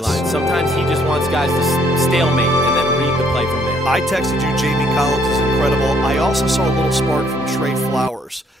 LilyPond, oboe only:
\new Staff \with { instrumentName = "Oboe" } { \time 4/4 \key f \major \tempo 4 = 60 c''8 e''8 d''8 c''8 a'4 d''8 c''8~ | c''4 c''4 e''8 d''4 r8 | }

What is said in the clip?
D line. Sometimes he just wants guys to stalemate and then read the play from there. I texted you Jamie Collins is incredible. I also saw a little spark from Trey Flowers